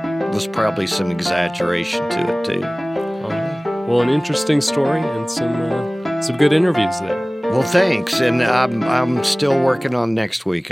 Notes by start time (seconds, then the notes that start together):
0.04 E3 E4 E5
0.20 G3 G4 C5
0.55 E3 E4 E5
0.91 G3 G4 A4
1.25 F3 F4 F5
1.59 A3 A4 C5
1.92 A#3 A#4 D5
2.10 F3 F4 F5
2.27 A#3 A#4 D5
2.62 E3 E4 E5
2.78 E3 E4 E5
2.95 G3 G4 C5
3.30 E3 E4 E5
3.65 G3 G4 A4
3.99 F3 F4 F5
4.33 A3 A4 C5
4.67 A#3 A#4 D5
4.85 F3 F4 F5
5.01 A#3 A#4 D5
5.36 E3 E4 E5
5.53 E3 E4 E5
5.70 G3 G4 C5
6.05 E3 E4 E5
6.39 G3 G4 A4
6.74 F3 F4 F5
7.09 A3 A4 C5
7.43 A#3 A#4 D5
7.60 F3 F4 F5
7.77 A#3 A#4 D5
8.12 E3 E4 E5
8.29 E3 E4 E5
8.46 G3 G4 C5
8.81 E3 E4 E5
9.16 G3 G4 A4
9.50 F3 F4 F5
9.67 D3 C4 F4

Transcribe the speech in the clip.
was probably some exaggeration to it too. All right. Well, an interesting story and some uh, some good interviews there. Well, thanks, and I'm I'm still working on next week.